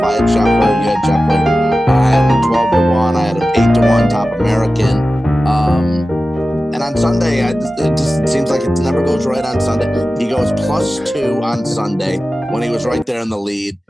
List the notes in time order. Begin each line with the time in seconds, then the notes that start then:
0.03 G#4 F5
0.19 A#1 A#2
0.45 A#4 G5
0.62 D3 G#3 C4 C5 G#5
0.87 G#5
0.95 A#5
1.03 D#2 D#3 G5
1.15 G#5
1.30 A#4 G5
1.46 D#3 G3 A#3 G#4 F5
1.72 A#4 G5
1.87 C2 C3
2.13 C5 G#5
2.29 E3 G3 A#3 A#5
2.42 C6
2.54 D5 A#5
2.72 F2 F3 C5 A5
3.15 D#3 F3 C4
3.41 A#4 G5
3.56 A#1 A#2 F5
3.69 D#5
3.82 D5
3.91 D#5
3.98 D3 G#3 B3 F5
4.11 D#5
4.24 D5
4.32 B4
4.39 A#1 A#2 D#4 A#4
4.82 C2 C3
5.24 D2 D3
5.67 F2 F3
6.09 D#2 D#3 D#4 G4 A#4
6.36 G4 A#4 D#5
6.53 D#3 G3 A#3
6.79 D5
6.94 A#1 A#2 G#4 A#4 D5
7.37 F3 G#3 A#3
7.51 D#5
7.65 F5
7.80 D#2 D#3 G4 A#4 D#5
8.06 D5
8.23 G3 A#3 G4 A#4 D#5
8.49 F4 G#4 C5
8.67 F2 F3
8.92 G#4 A#4 D5
9.09 G#3 A#3
9.36 F5
9.53 G1 G2 G4 A#4 D#5
9.79 D5
9.95 G3 A#3 D#4 G4 A#4 D#5
10.31 F5
10.37 G#1 G#2 D#5
10.50 D5
10.63 C5
10.80 G3 C4 D#4 A#4
11.05 C5
11.15 D#5
11.21 A#2 D4 F4 A#4 D5
11.65 D3 F4
12.06 C3 D#4
12.20 D#5
12.32 F5
12.42 G5
12.48 D3 F4 F5
12.62 D#5
12.74 D5
12.84 C5
12.91 D#2 D#3 D#4 G4 A#4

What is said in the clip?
I had Scheffler. You had Scheffler. Uh, I had him at twelve to one. I had him eight to one, top American. Um, and on Sunday, I just, it just seems like it never goes right on Sunday. He goes plus two on Sunday when he was right there in the lead.